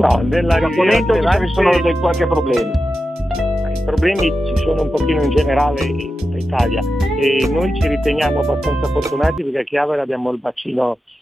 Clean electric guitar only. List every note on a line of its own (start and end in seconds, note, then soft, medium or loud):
0.54 1.75 A#4 medium
1.75 2.56 C5 medium
2.57 3.30 E5 medium
3.31 3.36 F5 medium
3.39 4.18 E5 medium
4.18 5.00 D5 medium
5.00 6.17 B4 medium
6.61 7.02 B4 medium
7.02 7.57 A4 medium
7.57 7.79 G4 medium
7.82 8.23 E5 medium
8.23 8.63 D5 medium
8.64 9.38 C5 medium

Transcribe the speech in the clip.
No, nella riviera di Levante ci sono dei qualche problema. I problemi ci sono un pochino in generale in tutta Italia e noi ci riteniamo abbastanza fortunati perché a Chiavari abbiamo il bacino